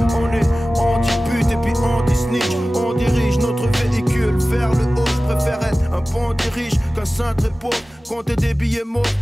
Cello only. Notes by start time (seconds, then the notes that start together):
0.03 D#2
0.75 A#2
1.22 D#2
1.70 B2
2.42 F#2
2.90 B2
3.39 B2
4.15 F#2
4.66 B2
5.19 D#2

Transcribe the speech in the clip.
On est anti-pute et puis anti-snitch. On dirige notre véhicule vers le haut. Je préfère être un bandit riche qu'un saint très pauvre. Compter des billets mots,